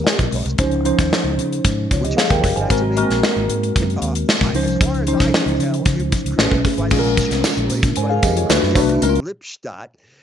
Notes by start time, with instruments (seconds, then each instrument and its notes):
Already playing: tine electric piano G#3 C4 G4 A#4
0.07 snare
0.19 fingered electric bass A#1, kick, closed hi-hat
0.32 fingered electric bass B1, open hi-hat
0.46 fingered electric bass C2, closed hi-hat
0.58 fingered electric bass C#2, tine electric piano F3 C#4 D#4 C5, kick, closed hi-hat
0.71 closed hi-hat
0.85 tine electric piano F3 C#4 D#4 C5, closed hi-hat
0.99 fingered electric bass D#2, kick, snare, closed hi-hat
1.13 snare
1.24 fingered electric bass C#2
1.37 fingered electric bass C#3, closed hi-hat
1.53 closed hi-hat
1.64 fingered electric bass G#2, kick, closed hi-hat
1.91 fingered electric bass C#2, tine electric piano F4 C#5, kick, closed hi-hat
2.04 tine electric piano G4 D#5, closed hi-hat
2.17 tine electric piano G#4 F5, snare
2.30 fingered electric bass D#2, tine electric piano A#4 G5, kick, closed hi-hat
2.44 fingered electric bass F#1, kick, open hi-hat
2.56 fingered electric bass G1, tine electric piano C5 G#5, closed hi-hat
2.70 fingered electric bass G#1, tine electric piano G#3 C4 F#4 A#4, kick, closed hi-hat
2.96 tine electric piano G#3 A#3 F#4 A#4, closed hi-hat
3.03 tine electric piano C4
3.10 fingered electric bass A#1, snare, closed hi-hat
3.23 snare
3.36 fingered electric bass G#1
3.48 fingered electric bass G#2, closed hi-hat
3.63 closed hi-hat
3.76 fingered electric bass F#2, kick, closed hi-hat
3.90 closed hi-hat
4.02 fingered electric bass D#2, closed hi-hat
4.15 closed hi-hat
4.29 snare
4.41 fingered electric bass A#1, kick, snare
4.53 fingered electric bass C#2, tine electric piano F3 C#4 D#4 C5, open hi-hat
4.67 fingered electric bass C2, closed hi-hat
4.81 fingered electric bass C#2, kick, closed hi-hat
4.94 closed hi-hat
5.07 tine electric piano E3 C#4 D#4 C5, closed hi-hat
5.14 tine electric piano F3
5.20 fingered electric bass C2, kick, snare, closed hi-hat
5.34 snare
5.46 fingered electric bass C#2, closed hi-hat
5.59 fingered electric bass C#3, closed hi-hat
5.74 closed hi-hat
5.85 fingered electric bass C#3, kick, closed hi-hat
5.99 fingered electric bass C#2, closed hi-hat
6.12 kick, closed hi-hat
6.25 fingered electric bass C#2, closed hi-hat
6.38 fingered electric bass A1, tine electric piano A3 C#4 G#4 B4, snare
6.51 fingered electric bass B1, kick
6.65 kick, open hi-hat
6.78 fingered electric bass G#1, closed hi-hat
6.90 fingered electric bass A#1, tine electric piano G#3 C#4 F4 G#4, kick, crash, tambourine
6.99 tine electric piano A#4
7.04 closed hi-hat
7.17 kick, closed hi-hat, tambourine
7.31 fingered electric bass C2, snare, closed hi-hat
7.44 snare, tambourine
7.57 fingered electric bass A#1, closed hi-hat
7.70 fingered electric bass A#2, closed hi-hat, tambourine
7.83 kick, closed hi-hat
7.96 fingered electric bass G#2, tine electric piano C5 G#5, closed hi-hat
8.10 tine electric piano G#4 F5
8.23 fingered electric bass F2, tine electric piano G4 D#5, kick, closed hi-hat, tambourine
8.37 tine electric piano F4 C#5, closed hi-hat
8.49 fingered electric bass D2, tine electric piano A3 D4 F#4 B4, snare, tambourine
8.63 fingered electric bass F#2, snare
8.75 fingered electric bass B1, tine electric piano A3 D4 F#4 B4, kick, open hi-hat, tambourine
8.89 fingered electric bass C2, closed hi-hat
9.02 fingered electric bass C#2, tine electric piano G#3 C#4 D#4 A#4, closed hi-hat, tambourine
9.09 tine electric piano F4
9.15 closed hi-hat